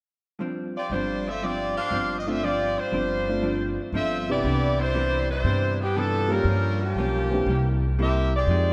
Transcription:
0.39 0.75 G2 soft
0.39 0.76 F3 soft
0.39 0.77 C4 medium
0.39 0.77 D4 soft
0.77 0.91 C4 medium
0.77 0.91 F4 medium
0.77 0.91 G4 medium
0.77 0.91 D5 medium
0.90 1.74 G1 medium
0.90 1.27 G2 medium
0.90 1.27 F3 medium
0.90 1.26 G3 medium
0.90 1.28 C4 medium
0.90 1.26 D4 medium
0.90 1.26 F4 medium
0.90 1.26 C5 medium
0.94 1.28 D4 medium
1.28 1.43 C4 medium
1.28 1.42 F4 medium
1.28 1.43 A4 medium
1.28 1.43 E5 medium
1.42 1.78 G2 soft
1.42 1.78 F3 soft
1.42 1.77 C4 medium
1.42 1.79 C4 medium
1.42 1.79 D4 medium
1.42 1.77 F4 medium
1.42 1.75 G4 medium
1.42 1.77 D5 loud
1.76 2.15 D4 medium
1.76 2.15 G4 medium
1.76 2.15 C5 medium
1.76 2.15 F5 loud
1.91 2.75 G1 medium
1.91 2.27 G2 medium
1.91 2.28 F3 medium
1.91 2.28 C4 medium
1.91 2.29 D4 medium
2.18 2.26 D#5 medium
2.26 2.41 A3 medium
2.26 2.41 C4 soft
2.26 2.42 C4 medium
2.26 2.41 D4 medium
2.26 2.41 F4 medium
2.26 2.42 F4 medium
2.26 2.43 A4 medium
2.26 2.43 E5 medium
2.42 2.78 G2 soft
2.42 2.79 F3 soft
2.42 2.77 C4 medium
2.42 2.79 C4 soft
2.42 2.80 D4 soft
2.42 2.77 F4 medium
2.42 2.78 G4 medium
2.42 2.77 D5 loud
2.78 3.79 G3 medium
2.78 3.79 D4 medium
2.78 3.79 F4 medium
2.78 3.79 C5 medium
2.92 3.77 G1 medium
2.92 3.29 G2 medium
2.92 3.29 F3 medium
2.92 3.30 C4 medium
2.92 3.30 D4 medium
3.28 3.91 A3 medium
3.28 3.91 C4 soft
3.28 3.92 D4 soft
3.28 3.92 F4 medium
3.42 3.79 G2 medium
3.42 3.79 F3 medium
3.42 3.80 C4 medium
3.42 3.80 D4 medium
3.92 4.40 G1 medium
3.92 4.30 G2 medium
3.92 4.30 F3 medium
3.92 4.31 C4 medium
3.92 4.27 C4 medium
3.92 4.31 D4 medium
3.92 4.27 F4 medium
3.92 4.27 A4 medium
3.92 4.27 E5 medium
4.28 4.92 C3 soft
4.28 4.92 G3 soft
4.28 4.92 B3 soft
4.28 4.80 B3 medium
4.28 4.92 D4 soft
4.28 4.93 E4 medium
4.28 4.79 E4 medium
4.28 4.80 G4 medium
4.28 4.80 D5 loud
4.44 5.41 C2 medium
4.44 4.80 C3 soft
4.44 4.81 E3 soft
4.44 4.81 B3 medium
4.44 4.81 D4 medium
4.80 5.29 G3 medium
4.80 5.29 D4 medium
4.80 5.30 E4 medium
4.80 5.29 C5 medium
4.95 5.31 C3 medium
4.95 5.31 E3 medium
4.95 5.32 B3 medium
4.95 5.32 D4 medium
5.30 5.77 G3 medium
5.30 5.77 D4 medium
5.30 5.78 E4 medium
5.30 5.77 C5 medium
5.44 6.42 G2 medium
5.44 5.82 C3 soft
5.44 5.82 E3 soft
5.48 5.83 B3 medium
5.48 5.83 D4 soft
5.82 5.97 E3 medium
5.82 5.97 B3 medium
5.82 5.96 D4 medium
5.82 5.97 G4 medium
5.96 6.32 C3 medium
5.96 6.32 E3 medium
5.96 6.31 F3 medium
5.96 6.33 B3 medium
5.96 6.31 B3 medium
5.96 6.31 D4 medium
5.96 6.33 D4 medium
5.96 6.31 A4 medium
6.29 6.44 G3 medium
6.29 6.81 G3 medium
6.29 6.44 A#3 medium
6.29 6.45 C#4 soft
6.29 6.82 C#4 medium
6.29 6.45 F4 soft
6.29 6.82 F4 medium
6.29 6.45 G4 medium
6.29 6.81 A#4 loud
6.45 6.92 G2 medium
6.45 6.83 G2 soft
6.45 6.83 F3 soft
6.50 6.84 A#3 medium
6.50 6.84 C#4 medium
6.82 7.44 F3 medium
6.82 7.78 A#3 medium
6.82 7.44 C#4 medium
6.82 7.79 G4 medium
6.95 7.43 B1 medium
6.95 7.33 G2 medium
6.95 7.33 F3 medium
6.99 7.34 A#3 medium
6.99 7.34 C#4 medium
7.31 7.45 E3 medium
7.31 7.46 A#3 medium
7.31 7.45 C4 medium
7.31 7.46 D4 medium
7.31 7.46 G4 medium
7.46 8.43 C2 medium
7.46 7.83 C3 medium
7.46 7.83 G3 medium
7.46 7.84 A#3 medium
7.46 7.85 E4 medium
7.99 8.34 C3 medium
7.99 8.34 G3 medium
7.99 8.34 A#3 medium
7.99 8.31 C4 medium
7.99 8.35 E4 medium
7.99 8.31 G4 medium
7.99 8.31 A#4 medium
7.99 8.31 E5 medium
8.36 8.72 C4 medium
8.36 8.72 G4 medium
8.36 8.72 G#4 medium
8.36 8.72 D5 loud
8.47 8.72 F2 medium
8.47 8.72 F3 soft
8.47 8.72 G#3 soft
8.47 8.72 D#4 medium
8.47 8.72 G4 medium

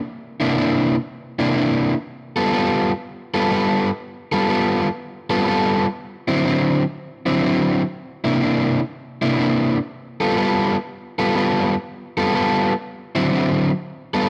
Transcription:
0.40 0.56 C3 medium
0.40 0.56 A#3 medium
0.40 0.57 D4 medium
0.40 0.57 E4 medium
0.57 0.94 C3 medium
0.57 0.94 A#3 medium
0.57 0.95 D4 medium
0.57 0.95 E4 medium
1.39 1.54 C3 medium
1.39 1.55 A#3 medium
1.39 1.55 D4 medium
1.39 1.55 E4 medium
1.55 1.92 C3 medium
1.55 1.93 A#3 medium
1.55 1.93 D4 medium
1.55 1.93 E4 medium
2.36 2.52 G3 medium
2.36 2.52 B3 medium
2.36 2.53 F4 medium
2.36 2.53 A4 loud
2.53 2.90 G3 medium
2.53 2.91 B3 medium
2.53 2.91 F4 medium
2.53 2.91 A4 medium
3.34 3.50 G3 medium
3.34 3.50 B3 medium
3.34 3.51 F4 medium
3.34 3.51 A4 medium
3.51 3.88 G3 medium
3.51 3.89 B3 medium
3.51 3.89 F4 medium
3.51 3.89 A4 medium
4.32 4.48 G3 medium
4.32 4.48 B3 medium
4.32 4.49 F4 medium
4.32 4.49 A4 medium
4.49 4.86 G3 medium
4.49 4.87 B3 medium
4.49 4.87 F4 medium
4.49 4.87 A4 medium
5.30 5.46 G3 medium
5.30 5.46 B3 medium
5.30 5.47 F4 medium
5.30 5.47 A4 medium
5.47 5.84 G3 medium
5.47 5.85 B3 medium
5.47 5.85 F4 medium
5.47 5.85 A4 medium
6.28 6.43 D3 medium
6.28 6.43 F#3 medium
6.28 6.44 C4 medium
6.28 6.44 E4 medium
6.44 6.82 D3 medium
6.44 6.82 F#3 medium
6.44 6.82 C4 medium
6.44 6.83 E4 medium
7.26 7.42 D3 medium
7.26 7.42 F#3 medium
7.26 7.43 C4 medium
7.26 7.43 E4 medium
7.43 7.81 D3 medium
7.43 7.81 F#3 medium
7.43 7.81 C4 medium
7.43 7.81 E4 medium
8.24 8.40 C3 medium
8.24 8.41 A#3 medium
8.24 8.41 D4 medium
8.24 8.41 E4 loud
8.41 8.79 C3 medium
8.41 8.79 A#3 medium
8.41 8.79 D4 medium
8.41 8.79 E4 medium
9.22 9.37 C3 medium
9.22 9.38 A#3 medium
9.22 9.38 D4 medium
9.22 9.38 E4 loud
9.38 9.76 C3 medium
9.38 9.77 A#3 medium
9.38 9.77 D4 medium
9.38 9.77 E4 medium
10.20 10.36 G3 medium
10.20 10.36 B3 medium
10.20 10.37 F4 medium
10.20 10.37 A4 medium
10.37 10.75 G3 medium
10.37 10.75 B3 medium
10.37 10.75 F4 medium
10.37 10.75 A4 medium
11.19 11.34 G3 medium
11.19 11.35 B3 medium
11.19 11.35 F4 medium
11.19 11.35 A4 medium
11.35 11.73 G3 medium
11.35 11.73 B3 medium
11.35 11.74 F4 medium
11.35 11.74 A4 medium
12.17 12.33 G3 medium
12.17 12.33 B3 medium
12.17 12.34 F4 medium
12.17 12.34 A4 medium
12.34 12.72 G3 medium
12.34 12.72 B3 medium
12.34 12.72 F4 medium
12.34 12.72 A4 medium
13.15 13.31 D3 medium
13.15 13.31 F#3 medium
13.15 13.31 C4 medium
13.15 13.32 E4 loud
13.32 13.70 D3 medium
13.32 13.70 F#3 medium
13.32 13.70 C4 medium
13.32 13.70 E4 medium
14.14 14.29 G3 medium
14.14 14.29 B3 medium
14.14 14.29 F4 medium
14.14 14.29 A4 loud

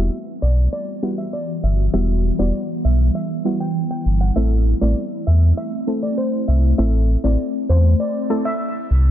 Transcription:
0.00 4.32 E3 medium
0.00 0.18 G3 medium
0.00 4.32 G3 medium
0.00 0.18 B3 medium
0.00 4.32 B3 medium
0.00 0.18 E4 medium
0.00 0.18 F#4 medium
0.00 1.91 F#4 medium
0.42 0.67 B1 medium
0.42 0.54 D5 medium
0.73 0.84 D5 medium
1.02 1.24 G3 medium
1.02 1.24 B3 medium
1.02 1.24 E4 medium
1.02 1.24 F#4 medium
1.18 1.30 E5 medium
1.33 1.45 D5 medium
1.63 1.88 G1 medium
1.63 1.75 E5 medium
1.93 2.31 E1 loud
1.93 2.35 G3 medium
1.93 2.35 B3 medium
1.93 2.35 E4 medium
1.93 9.10 E4 medium
1.93 2.36 F#4 loud
1.93 2.18 E5 loud
2.39 2.52 E1 medium
2.39 2.60 G3 medium
2.39 2.60 B3 medium
2.39 2.60 E4 medium
2.39 2.60 F#4 medium
2.39 2.51 D5 medium
2.84 3.10 B1 loud
2.84 2.97 E5 medium
3.15 3.27 E5 medium
3.45 3.66 G3 medium
3.45 3.66 B3 medium
3.45 3.66 E4 medium
3.45 3.66 F#4 medium
3.60 3.72 G5 medium
3.91 4.03 G5 medium
4.06 4.31 G1 medium
4.21 4.33 F#5 medium
4.36 4.74 A1 loud
4.36 4.78 A3 medium
4.36 9.10 A3 medium
4.36 4.78 C4 medium
4.36 9.10 C4 medium
4.36 4.78 E4 medium
4.36 4.78 A4 loud
4.36 4.48 E5 loud
4.81 4.94 A1 medium
4.81 5.02 A3 medium
4.81 5.02 C4 medium
4.81 5.03 E4 medium
4.81 5.03 A4 medium
4.81 4.93 D5 medium
5.27 5.52 E2 medium
5.27 5.39 E5 medium
5.57 5.69 E5 medium
5.87 6.08 A3 medium
5.87 6.09 C4 medium
5.87 6.09 E4 medium
5.87 6.09 A4 medium
6.03 6.15 D5 medium
6.18 6.30 C5 medium
6.48 6.73 C2 medium
6.48 6.60 E5 medium
6.78 7.16 A1 loud
6.78 7.20 A3 medium
6.78 7.20 C4 medium
6.78 7.20 E4 medium
6.78 7.20 A4 loud
6.78 7.02 E5 medium
7.24 7.36 A1 medium
7.24 7.45 A3 medium
7.24 7.45 C4 medium
7.24 7.45 E4 medium
7.24 7.45 A4 medium
7.24 7.36 D5 medium
7.69 7.94 E2 medium
7.69 7.81 C5 medium
8.00 8.12 D5 medium
8.30 8.51 A3 medium
8.30 8.51 C4 medium
8.30 8.51 E4 medium
8.30 8.51 A4 medium
8.45 8.57 E5 medium
8.90 9.10 C2 medium

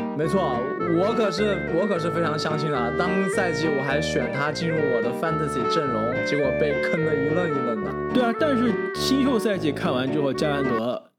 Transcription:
0.00 0.13 G3 medium
0.00 0.13 A#3 medium
0.00 0.14 D#4 medium
0.00 0.14 G4 medium
0.22 0.57 D2 medium
0.22 0.76 F#4 medium
0.53 0.70 F#3 medium
0.53 0.70 A3 medium
0.53 0.71 D4 medium
0.53 0.71 F#4 medium
0.80 1.15 A1 medium
0.80 0.89 A4 medium
0.88 0.97 G4 medium
0.95 1.40 A4 medium
1.10 1.27 F#3 medium
1.10 1.28 A3 medium
1.10 1.28 D4 medium
1.10 1.28 F#4 medium
1.37 1.72 D2 medium
1.37 1.46 C5 medium
1.45 1.54 A#4 medium
1.53 1.69 C5 medium
1.67 1.84 F#3 medium
1.67 1.85 A3 medium
1.67 1.85 D4 medium
1.67 1.85 F#4 medium
1.67 1.96 A#4 medium
1.95 2.43 A1 medium
1.95 2.49 A4 medium
2.23 2.40 F#3 soft
2.23 2.40 A3 soft
2.23 2.40 D4 soft
2.23 2.41 F#4 medium
2.48 2.65 F#3 medium
2.48 2.66 A3 medium
2.48 2.66 D4 medium
2.48 2.66 F#4 medium
2.48 2.76 A4 medium
2.74 3.10 D#2 medium
2.74 3.34 G4 medium
3.04 3.22 G3 medium
3.04 3.22 A#3 medium
3.04 3.23 D#4 medium
3.04 3.23 G4 medium
3.33 3.67 A#1 medium
3.33 3.90 A#4 loud
3.63 3.80 G3 medium
3.63 3.80 A#3 medium
3.63 3.80 D#4 medium
3.63 3.81 G4 medium
3.89 4.24 D#2 loud
3.89 4.23 D5 medium
4.21 4.38 G3 medium
4.21 4.39 A#3 medium
4.21 4.39 D#4 soft
4.21 4.39 G4 medium
4.21 4.29 C5 medium
4.28 4.36 D5 medium
4.35 4.48 C5 medium
4.47 4.95 A#1 medium
4.47 4.55 A#4 medium
4.53 4.63 C5 medium
4.62 4.71 A#4 medium
4.70 4.80 C5 medium
4.76 4.93 G3 medium
4.76 4.93 A#3 soft
4.76 4.93 D#4 soft
4.76 4.94 G4 soft
4.76 5.02 A#4 medium
5.02 5.19 G3 medium
5.02 5.19 A#3 medium
5.02 5.19 D#4 medium
5.02 5.19 G4 medium
5.25 5.62 D2 medium
5.25 5.46 A4 medium
5.46 5.63 A4 medium
5.58 5.75 F#3 medium
5.58 5.76 A3 medium
5.58 5.76 D4 medium
5.58 5.76 F#4 medium
5.64 5.80 A4 loud
5.81 6.19 A1 medium
5.81 6.14 A4 medium
6.12 6.33 F#3 medium
6.12 6.41 C5 medium
6.16 6.33 A3 medium
6.16 6.34 D4 medium
6.16 6.34 F#4 medium
6.39 6.78 D2 loud
6.39 6.72 D5 medium
6.71 6.90 F#3 soft
6.71 6.91 A3 medium
6.71 6.91 D4 soft
6.71 6.99 C5 medium
6.75 6.92 F#4 medium
6.97 7.49 A1 medium
6.97 7.52 A#4 medium
7.28 7.45 F#3 medium
7.28 7.45 A3 soft
7.28 7.46 D4 medium
7.28 7.46 F#4 medium
7.50 7.71 F#3 medium
7.50 7.75 A4 medium
7.54 7.71 A3 medium
7.54 7.71 D4 medium
7.54 7.72 F#4 medium
7.76 7.88 F#4 medium
7.81 8.16 D2 medium
7.86 7.93 G4 medium
7.91 8.36 F#4 medium
8.10 8.28 F#3 medium
8.10 8.28 A3 medium
8.10 8.28 D4 medium
8.10 8.29 F#4 medium
8.35 8.68 A4 medium
8.39 8.73 A1 medium
8.66 8.85 F#3 medium
8.66 8.86 A3 medium
8.66 8.86 D4 medium
8.66 8.86 F#4 medium
8.66 8.96 G4 medium
8.94 9.30 D2 medium
8.94 9.82 F#4 medium
9.25 9.43 F#3 medium
9.25 9.43 A3 soft
9.25 9.44 D4 medium
9.25 9.44 F#4 medium
9.54 10.02 A1 medium
9.81 9.98 F#3 medium
9.81 9.99 A3 soft
9.81 9.99 D4 medium
9.81 10.00 F#4 medium
10.07 10.24 F#3 medium
10.07 10.24 A3 medium
10.07 10.25 D4 medium
10.07 10.25 F#4 medium
10.33 10.68 D2 medium
10.33 10.45 F#4 medium
10.44 10.53 G4 medium
10.52 10.63 F#4 medium
10.61 10.79 F#3 medium
10.61 10.79 A3 medium
10.61 10.79 D4 medium
10.61 10.72 G4 medium
10.66 10.79 F#4 medium
10.70 10.79 F#4 loud

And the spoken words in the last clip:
没错，我可是我可是非常相信的。当赛季我还选他进入我的 fantasy 阵容，结果被坑的一愣一愣的。对啊，但是新秀赛季看完之后，加兰德。